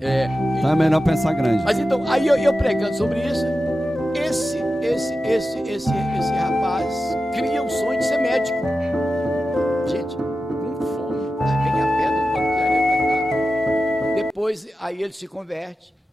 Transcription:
X:1
M:3/4
L:1/8
Q:1/4=64
K:C
V:1 name="Flute"
g2 f2 e2 | d2 c d e z | g2 f2 e2 | d2 c z3 |
[K:Alyd] a2 f2 e2 |]
V:2 name="Grand piano"
(3C,, [G,EG] [G,EG] (3[G,EG] [G,EG] [G,EG] (3[G,EG] [G,EG] [G,EG] | (3E,, [CEG] [CEG] (3[CEG] [CEG] [CEG] (3[CEG] [CEG] [CEG] | (3D,, [CFA] [CFA] (3[CFA] [CFA] [CFA] (3[CFA] [CFA] [CFA] | (3F,, [DFA] [DFA] (3[DFA] [DFA] [DFA] (3[DFA] [DFA] [DFA] |
[K:Alyd] (3C,, [CEA] [CEA] (3[CEA] [CEA] [CEA] (3[CEA] [CEA] [CEA] |]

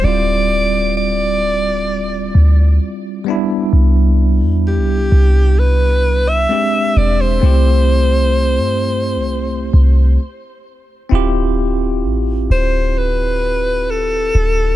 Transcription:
X:1
M:4/4
L:1/16
Q:1/4=65
K:Ddor
V:1 name="Alto saxophone"
d4 d8 z4 | z4 G4 B3 e3 d ^B- | ^B12 z4 | z6 c2 B4 A4 |]
V:2 name="Tine electric piano"
[G,CEF]12- [G,CEF]2 [G,B,DE]2- | [G,B,DE]12 [^G,^B,D=G]4 | [A,CEG]12 z4 | [CEFG]16 |]
V:3 name="808-style bass" clef=bass
D,,,8- D,,,2 D,,2 z4 | C,,3 E,,3/2 C,,3/2 C,,6 z2 E,,,2 | C,,4- C,, G,,2- G,,/2 C,,2- C,,/2 C,,2 z4 | D,,,4 A,,,2 D,,,8 D,,,2 |]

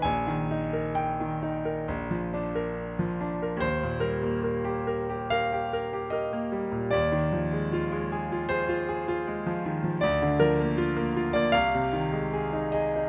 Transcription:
X:1
M:4/4
L:1/16
Q:1/4=75
K:Eb
V:1 name="Grand piano"
a4 g8 z4 | c2 B6 f4 e4 | d8 c8 | d2 B4- B d f6 e2 |]
V:2 name="Grand piano"
B,,, E, E B2 E, E B B,,, F, D B2 F, D B | E,, B,, G, B, B G B G B G B G B B, G, B,, | E,, E, F, A, F A, A F A F A F A, F, E, F, | D,, D, F, B, F B, F B, C,, C, E, A, A E A E |]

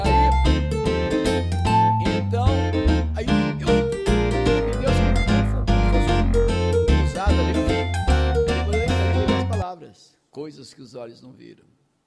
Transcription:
X:1
M:4/4
L:1/8
Q:"Swing" 1/4=149
K:Fmix
V:1 name="Steel-string acoustic guitar"
a f c A G c e g | a z6 z | z2 B G _A G B =B | c f z4 z B |
A B c d e =e f g | ^f ^A d ^e f3 _a |]
V:2 name="Steel-string acoustic guitar"
[F,CEA] z [F,CEA] z [F,CEA] [CEA] [F,CEA] z | [F,CEA] z [F,CEA] z [F,CEA] [CEA] [F,CEA] z | [F,_A,DFB] z [F,A,DFB] z [F,A,DFB] [DFB] [F,A,DFB] z | [F,_A,DFB] z [F,A,DFB] z [F,A,DFB] [DFB] [F,A,DFB] z |
[F,CEA] z [F,CEA] z [F,CEA] [CEA] [F,CEA] z | [D,^A,C^F^A] z [D,A,CFA] z [D,A,CFA] [CFA] [D,A,CFA] z |]
V:3 name="Upright bass" clef=bass
C,,2 D,,2 E,, z F,,2 | A,,2 G,,2 F,,2 E,,2 | D,,2 C,, z B,,,2 _A,,,2 | F,,,2 _A,,,2 G,,,2 F,,,2 |
F,,2 D,, z E,,2 F,,2 | D,,2 E,,2 ^E,,2 ^F,,2 |]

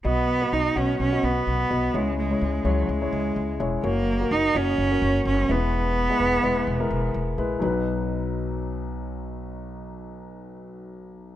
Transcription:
X:1
M:4/4
L:1/16
Q:"Swing 16ths" 1/4=127
K:B
V:1 name="Grand piano"
[B,Fd]2 z [B,Fd]2 z [B,Ff]2 z [B,Fd]4 z [B,Fd] z | [G,Ec]2 z [G,Ec]2 z [G,Ec]2 z [G,Ec]4 z [G,Ec] z | [A,Fc]2 z [A,FA]2 z [A,Fc]2 z [A,Fc]4 z [G,EB]2- | [G,EB]2 z [G,EB]2 z [G,EB]2 z [G,EA]4 z [G,EB] z |
[F,DB]16- | [F,DB]16 |]
V:2 name="Grand piano" clef=bass
B,,6 z8 z2 | C,6 z8 z2 | z12 z2 E,2- | E,4 z12 |
B,,,16- | B,,,16 |]
V:3 name="Cello"
B,4 D2 C2 C2 B,6 | G,2 G,4 F,2 G,6 z2 | A,4 D2 C6 C2 B,2- | B,12 z4 |
z16 | z16 |]
V:4 name="Upright bass" clef=bass
B,,,4 B,,,2 B,,,2 B,,,2 B,,,2 B,,,2 B,,,2 | C,,4 C,,2 C,,2 C,,2 C,,2 C,,2 E,,,2 | F,,,4 F,,,2 F,,,2 F,,,2 F,,,2 F,,,2 E,,,2- | E,,,4 E,,,2 E,,,2 E,,,2 E,,,2 E,,,2 A,,,2 |
B,,,16- | B,,,16 |]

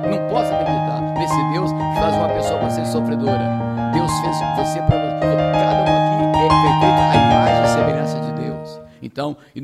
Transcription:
X:1
M:2/4
L:1/16
Q:1/4=92
K:Eb
V:1 name="Grand piano"
[ce]2 [df] [eg] [ea]3 [gb] | [ac']3 [gb] [ea] [eg] [ce] [df] | [eg]4 [dg]3 [fa] | [gb] [ac'] [gb] [fa] [eg]2 [df]2 |
[ce] [df] [fa] [eg] [ea]3 [gb] | [ac'] [gb] [fa] [gb] [fa] [eg] [df] [Bd] | [Be]6 z2 |]
V:2 name="Grand piano" clef=bass
E,2 E2 E,2 E2 | E,2 E2 A,,2 A,2 | B,,2 B,2 B,,2 B,2 | E,2 E2 E,2 E2 |
E,2 E2 E,2 E2 | E,2 E2 B,,2 B,2 | [E,B,E]4 z4 |]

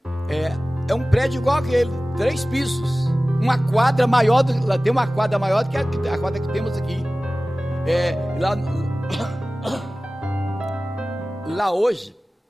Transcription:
X:1
M:4/4
L:1/16
Q:1/4=83
K:Fm
V:1 name="Harp"
z16 | z12 c3 B | A2 B2 c3 d c2 d2 e2 f2 | =e2 c2 B3 g f2 e2 c3 B |]
V:2 name="Harp"
(3F,,2 C,2 C2 (3F2 c2 F2 (3F,,2 C,2 C2 (3F2 c2 F2 | (3C,2 =E,2 G2 (3B2 g2 B2 (3C,2 E,2 G2 (3B2 g2 B2 | (3F,,2 C,2 C2 (3A,2 C,2 C2 (3F,,2 C,2 C2 (3A,2 C,2 C2 | (3G,,2 G,2 C2 (3B,2 G,2 C2 (3G,,2 G,2 C2 (3B,2 G,2 C2 |]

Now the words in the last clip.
é, é um prédio igual aquele, três pisos. Uma quadra maior, do, tem uma quadra maior do que a, a quadra que temos aqui. É, lá, lá hoje,